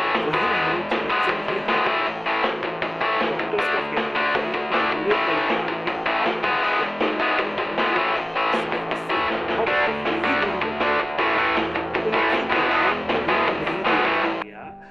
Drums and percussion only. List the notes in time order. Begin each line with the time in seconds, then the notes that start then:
0.14 snare, open hi-hat
0.34 kick
0.53 open hi-hat
0.91 snare, open hi-hat
1.10 kick
1.29 kick, open hi-hat
1.48 kick
1.68 snare, open hi-hat
1.86 kick
2.06 open hi-hat
2.43 snare, open hi-hat
2.63 kick
2.82 kick, open hi-hat
3.01 kick
3.20 snare, open hi-hat
3.40 kick
3.59 kick, open hi-hat
3.97 snare, open hi-hat
4.16 kick
4.35 kick, open hi-hat
4.54 kick
4.73 snare, open hi-hat
4.92 kick
5.11 kick, open hi-hat
5.49 snare, open hi-hat
5.68 kick
5.87 kick, open hi-hat
6.06 kick
6.25 snare, open hi-hat
6.44 kick
6.63 open hi-hat
7.00 snare, open hi-hat
7.20 kick
7.38 kick, open hi-hat
7.58 kick
7.77 snare, open hi-hat
7.96 kick
8.15 open hi-hat
8.53 snare, open hi-hat
8.72 kick
8.91 kick, open hi-hat
9.10 kick
9.30 snare
9.49 snare
9.67 kick, open hi-hat
10.05 snare, open hi-hat
10.24 kick
10.42 kick, open hi-hat
10.62 kick
10.80 snare, open hi-hat
11.00 kick
11.18 kick, open hi-hat
11.56 snare, open hi-hat
11.76 kick
11.95 kick, open hi-hat
12.14 kick
12.32 snare, open hi-hat
12.52 kick
12.71 open hi-hat
13.09 snare, open hi-hat
13.29 kick
13.48 kick, open hi-hat
13.67 kick
13.86 snare, open hi-hat
14.05 kick
14.24 open hi-hat